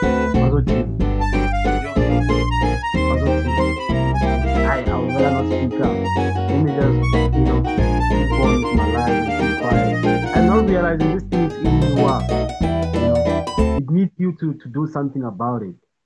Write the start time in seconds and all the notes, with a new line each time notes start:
Already playing: B4
0.02 D2 D3 A3 C4 F#4 A4
0.34 B1 D3 A3 C4 F#4 A4
0.67 A1 D3 A3 C4 F#4 A4
0.99 G1 D3 F#3 B3 D4 G4
1.21 A5
1.33 D3 F#3 B3 D4 G4 G5
1.53 F5
1.64 D3 F#3 B3 D4 G4 F#5
1.84 E5
1.95 A#1 D3 F3 A#3 D4 G#4 D5
2.09 F5
2.19 G#5
2.29 D3 F3 A#3 D4 G#4 C6
2.51 A#5
2.61 D3 F3 A#3 D4 G#4 G#5
2.83 A#5
2.93 D#2 D#3 G3 C4 G4 C5 C6
3.15 D#5
3.26 D#3 G3 C4 G4 C5 G5
3.45 C4 G4 C5 A#5
3.57 D#3 G3 C4 G4 C5 C6
3.76 C4 G4 C5 B5
3.88 C2 C3 G3 A#3 E4 G4
3.93 A#5
4.14 G#5
4.21 C3 G3 A#3 E4 G4
4.26 G5
4.41 A#3 E4 G4
4.46 F5
4.54 C3 G3 A#3 E4 G4 E5
4.73 A#3 E4 G4
4.86 F2 F3 C4 D#4 G#4
5.08 G5
5.18 F3 C4 D#4 G#4 F5
5.37 C4 D#4 G#4
5.51 F3 C4 D#4 G#4
5.71 C4 D#4 G#4
5.83 F#2 C#3 E3 A#3 C#4 F#4
6.04 A#5
6.16 C#3 E3 A#3 C#4 F#4 G#5
6.35 A#3 C#4 F#4
6.48 C#3 E3 A#3 C#4 F#4
6.67 A#3 C#4 F#4
6.80 B1 B2 F#3 A#3 D#4 F#4
7.03 C#6
7.13 B2 F#3 A#3 D#4 F#4 B5
7.32 A#3 D#4 F#4
7.45 B2 F#3 A#3 D#4 F#4
7.64 A#3 D#4 F#4 G5
7.77 A#1 F3 G#3 D4 F4 A#4 G#5
8.00 A5
8.10 F3 G#3 D4 F4 A#4 A#5
8.30 D4 F4 A#4 C6
8.43 F3 G#3 D4 F4 A#4 D6
8.62 D4 F4 A#4 C6
8.75 D#2 D#3 G3 A#3 D4 G4 A#5
8.97 G#5
9.07 D#3 G3 A#3 D4 G4 G5
9.25 A#3 D4 G4 F5
9.39 D#3 G3 A#3 D4 G4 G5
9.58 A#3 D4 G4 D#5
9.70 A#1 F3 G#3 D4 F4 A#4 F5
9.91 D#5
10.03 F3 G#3 D4 F4 A#4 G5
10.22 D4 F4 A#4 F#5
10.34 D2 D3 A3 C4 F#4 A4
10.55 C4 F#4 A4
10.67 G1 D3 F#3 B3 D4 G4
11.00 D3 F#3 B3 D4 G4
11.32 D3 F#3 B3 D4 G4
11.50 G#4
11.64 B1 B2 F#3 A3 D#4 F#4 A4
11.82 C5
11.96 B2 F#3 A3 D#4 F#4 D#5
12.08 F#5
12.20 E5
12.29 B2 F#3 A3 D#4 F#4 D#5
12.49 F#5
12.61 E2 E3 G3 D4 E4 B4 G5
12.82 B4
12.93 E3 G3 D4 E4 B4 D5
13.15 F#5
13.25 E3 G3 D4 E4 B4
13.29 G5
13.47 B5
13.58 D2 D3 A3 C4 F#4 A4 A5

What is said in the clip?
Bazoti. Yeah. Bazoti. Bazoti. I, I would rather not speak up. Let me just, you know, move on with my life and keep quiet and not realizing this thing is eating you up. You know, it needs you to, to do something about it.